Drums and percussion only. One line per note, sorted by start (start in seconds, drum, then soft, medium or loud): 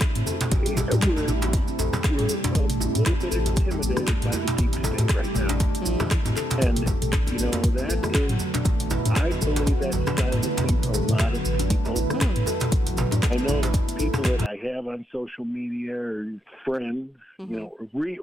0.00 kick loud
0.00 cross-stick loud
0.00 clap loud
0.00 closed hi-hat medium
0.00 muted conga medium
0.00 cabasa soft
0.15 closed hi-hat soft
0.15 high conga medium
0.26 muted conga soft
0.26 high conga medium
0.26 djembe tone medium
0.26 cabasa medium
0.41 closed hi-hat soft
0.41 mid tom medium
0.41 djembe slap medium
0.41 cabasa soft
0.52 kick loud
0.52 closed hi-hat medium
0.52 djembe tone loud
0.52 low conga medium
0.52 cabasa medium
0.66 closed hi-hat soft
0.66 muted conga medium
0.66 high conga medium
0.66 cabasa soft
0.76 mid tom medium
0.76 djembe slap medium
0.76 high conga medium
0.76 low conga loud
0.76 cabasa loud
0.91 closed hi-hat soft
0.91 muted conga soft
0.91 djembe tone medium
0.91 cabasa soft
1.02 kick loud
1.02 cross-stick loud
1.02 clap loud
1.02 closed hi-hat medium
1.02 cabasa medium
1.16 muted conga medium
1.16 djembe tone medium
1.16 cabasa soft
1.28 high conga loud
1.28 low conga medium
1.28 cabasa medium
1.42 closed hi-hat soft
1.42 djembe slap medium
1.42 cabasa soft
1.53 kick loud
1.53 closed hi-hat medium
1.53 muted conga medium
1.53 djembe tone medium
1.53 cabasa soft
1.68 cabasa soft
1.79 muted conga soft
1.79 djembe tone loud
1.79 cabasa medium
1.93 cross-stick medium
1.93 djembe slap medium
1.93 high conga medium
1.93 low conga medium
1.93 cabasa soft
2.04 kick loud
2.04 cross-stick loud
2.04 clap loud
2.04 closed hi-hat medium
2.04 cabasa medium
2.18 closed hi-hat soft
2.18 high conga medium
2.18 djembe tone medium
2.29 muted conga soft
2.29 high conga medium
2.29 cabasa loud
2.44 closed hi-hat soft
2.44 mid tom medium
2.44 djembe slap medium
2.44 djembe tone loud
2.44 cabasa soft
2.55 kick loud
2.55 closed hi-hat medium
2.55 cabasa medium
2.70 closed hi-hat soft
2.70 mid tom medium
2.70 muted conga medium
2.70 cabasa soft
2.80 high conga loud
2.80 djembe tone medium
2.80 cabasa loud
2.95 closed hi-hat soft
2.95 mid tom medium
2.95 muted conga soft
2.95 cabasa soft
3.06 kick loud
3.06 cross-stick loud
3.06 clap loud
3.06 closed hi-hat medium
3.06 djembe tone loud
3.06 cabasa medium
3.20 muted conga medium
3.20 cabasa soft
3.32 cabasa medium
3.46 closed hi-hat soft
3.46 djembe tone medium
3.46 cabasa soft
3.56 kick loud
3.56 closed hi-hat medium
3.56 muted conga medium
3.56 cabasa medium
3.71 djembe tone medium
3.71 cabasa soft
3.83 muted conga soft
3.83 cabasa medium
3.97 cross-stick medium
3.97 high conga loud
3.97 cabasa soft
4.08 kick loud
4.08 cross-stick loud
4.08 clap medium
4.08 closed hi-hat medium
4.08 djembe tone medium
4.08 cabasa medium
4.22 closed hi-hat soft
4.22 high conga medium
4.32 muted conga soft
4.32 high conga medium
4.32 djembe tone loud
4.32 cabasa loud
4.48 closed hi-hat soft
4.48 mid tom medium
4.48 djembe slap medium
4.48 cabasa soft
4.58 kick loud
4.58 closed hi-hat medium
4.58 low conga medium
4.58 cabasa medium
4.72 closed hi-hat soft
4.72 muted conga soft
4.72 high conga medium
4.72 djembe tone medium
4.72 cabasa soft
4.83 mid tom medium
4.83 djembe slap medium
4.83 high conga loud
4.83 low conga loud
4.83 cabasa loud
4.98 closed hi-hat soft
4.98 muted conga soft
4.98 djembe tone medium
4.98 cabasa soft
5.09 kick loud
5.09 cross-stick loud
5.09 clap loud
5.09 closed hi-hat medium
5.09 cabasa medium
5.24 muted conga soft
5.24 cabasa soft
5.35 high conga loud
5.35 djembe tone medium
5.35 low conga loud
5.35 cabasa medium
5.49 closed hi-hat soft
5.49 djembe slap medium
5.49 cabasa soft
5.60 kick loud
5.60 closed hi-hat medium
5.60 muted conga medium
5.60 djembe tone loud
5.60 cabasa medium
5.75 closed hi-hat soft
5.75 cabasa soft
5.86 muted conga soft
5.86 cabasa loud
6.00 cross-stick medium
6.00 djembe slap medium
6.00 djembe tone medium
6.00 high conga medium
6.00 low conga medium
6.00 cabasa soft
6.11 kick loud
6.11 cross-stick loud
6.11 clap loud
6.11 closed hi-hat medium
6.11 muted conga soft
6.11 cabasa medium
6.25 closed hi-hat soft
6.25 high conga medium
6.25 djembe tone medium
6.25 cabasa soft
6.36 clap soft
6.36 muted conga soft
6.36 high conga medium
6.36 cabasa loud
6.51 closed hi-hat soft
6.51 mid tom medium
6.51 djembe slap medium
6.51 cabasa soft
6.62 kick loud
6.62 closed hi-hat medium
6.62 djembe tone medium
6.62 cabasa medium
6.76 closed hi-hat soft
6.76 mid tom medium
6.76 muted conga soft
6.76 cabasa soft
6.86 kick medium
6.86 high conga loud
6.86 djembe tone medium
6.86 cabasa loud
7.02 closed hi-hat soft
7.02 mid tom medium
7.02 muted conga soft
7.02 cabasa soft
7.12 kick loud
7.12 cross-stick loud
7.12 clap medium
7.12 closed hi-hat medium
7.12 low conga medium
7.12 cabasa medium
7.27 closed hi-hat soft
7.27 muted conga soft
7.27 djembe tone medium
7.27 cabasa soft
7.38 cabasa medium
7.52 closed hi-hat soft
7.52 djembe tone loud
7.52 cabasa soft
7.63 kick loud
7.63 closed hi-hat medium
7.63 muted conga soft
7.63 cabasa soft
7.78 djembe tone medium
7.78 cabasa soft
7.89 muted conga soft
7.89 cabasa loud
8.03 cross-stick medium
8.03 djembe tone medium
8.03 high conga medium
8.03 cabasa soft
8.14 kick loud
8.14 cross-stick loud
8.14 clap medium
8.14 closed hi-hat medium
8.14 cabasa medium
8.29 closed hi-hat soft
8.29 high conga medium
8.39 muted conga soft
8.39 djembe tone medium
8.39 high conga medium
8.39 cabasa medium
8.54 closed hi-hat soft
8.54 mid tom medium
8.54 djembe slap medium
8.54 cabasa soft
8.65 kick loud
8.65 closed hi-hat medium
8.65 djembe tone medium
8.65 low conga medium
8.65 cabasa soft
8.80 closed hi-hat soft
8.80 muted conga soft
8.80 high conga medium
8.80 cabasa soft
8.90 mid tom medium
8.90 djembe slap medium
8.90 high conga medium
8.90 low conga loud
8.90 cabasa medium
9.05 closed hi-hat soft
9.05 muted conga soft
9.05 djembe tone medium
9.05 cabasa soft
9.16 kick loud
9.16 cross-stick loud
9.16 clap loud
9.16 closed hi-hat medium
9.16 cabasa medium
9.31 muted conga soft
9.31 djembe tone medium
9.31 cabasa soft
9.41 high conga loud
9.41 low conga medium
9.41 cabasa medium
9.56 closed hi-hat soft
9.56 djembe slap medium
9.56 cabasa soft
9.67 kick loud
9.67 closed hi-hat medium
9.67 muted conga medium
9.67 djembe tone medium
9.67 cabasa medium
9.82 cabasa soft
9.92 muted conga soft
9.92 djembe tone medium
9.92 cabasa medium
10.06 cross-stick medium
10.06 djembe slap medium
10.06 high conga medium
10.06 low conga medium
10.06 cabasa soft
10.18 kick loud
10.18 cross-stick loud
10.18 clap loud
10.18 closed hi-hat medium
10.18 cabasa medium
10.32 closed hi-hat soft
10.32 djembe tone medium
10.32 high conga medium
10.43 muted conga soft
10.43 high conga medium
10.43 cabasa loud
10.57 closed hi-hat soft
10.57 mid tom medium
10.57 djembe slap medium
10.57 djembe tone loud
10.57 cabasa soft
10.69 kick loud
10.69 closed hi-hat medium
10.69 cabasa soft
10.83 closed hi-hat soft
10.83 mid tom loud
10.83 muted conga soft
10.83 cabasa soft
10.94 djembe tone medium
10.94 high conga medium
10.94 cabasa medium
11.08 closed hi-hat soft
11.08 mid tom medium
11.08 muted conga soft
11.08 cabasa soft
11.19 kick loud
11.19 cross-stick loud
11.19 clap loud
11.19 closed hi-hat medium
11.19 djembe tone loud
11.19 cabasa soft
11.34 muted conga medium
11.34 cabasa soft
11.45 cabasa medium
11.59 closed hi-hat soft
11.59 djembe tone medium
11.59 cabasa soft
11.70 kick loud
11.70 closed hi-hat medium
11.70 muted conga medium
11.70 cabasa medium
11.85 djembe tone medium
11.85 cabasa soft
11.95 muted conga soft
11.95 cabasa medium
12.10 cross-stick medium
12.10 high conga medium
12.10 cabasa soft
12.21 kick loud
12.21 cross-stick loud
12.21 clap loud
12.21 closed hi-hat medium
12.21 muted conga medium
12.21 djembe tone medium
12.21 cabasa medium
12.36 closed hi-hat soft
12.36 high conga medium
12.46 muted conga soft
12.46 high conga medium
12.46 djembe tone medium
12.46 cabasa medium
12.60 closed hi-hat soft
12.60 mid tom medium
12.60 djembe slap medium
12.60 cabasa soft
12.71 kick loud
12.71 closed hi-hat medium
12.71 low conga medium
12.71 cabasa medium
12.86 closed hi-hat soft
12.86 muted conga soft
12.86 djembe tone medium
12.86 high conga medium
12.86 cabasa soft
12.97 mid tom medium
12.97 djembe slap medium
12.97 high conga medium
12.97 low conga loud
12.97 cabasa medium
13.11 closed hi-hat soft
13.11 muted conga soft
13.11 djembe tone medium
13.11 cabasa soft
13.23 kick loud
13.23 cross-stick loud
13.23 clap loud
13.23 closed hi-hat medium
13.23 cabasa medium
13.38 muted conga medium
13.38 cabasa soft
13.48 high conga loud
13.48 djembe tone medium
13.48 low conga medium
13.48 cabasa medium
13.63 closed hi-hat soft
13.63 djembe slap medium
13.63 cabasa soft
13.73 kick loud
13.73 closed hi-hat medium
13.73 muted conga medium
13.73 djembe tone medium
13.73 cabasa medium
13.88 closed hi-hat soft
13.88 cabasa soft
13.99 muted conga soft
13.99 cabasa medium
14.13 cross-stick medium
14.13 djembe slap medium
14.13 high conga loud
14.13 djembe tone medium
14.13 low conga medium
14.13 cabasa soft
14.25 kick loud
14.25 cross-stick loud
14.25 clap loud
14.25 closed hi-hat medium
14.25 cabasa medium
14.39 closed hi-hat soft
14.39 high conga medium
14.39 djembe tone loud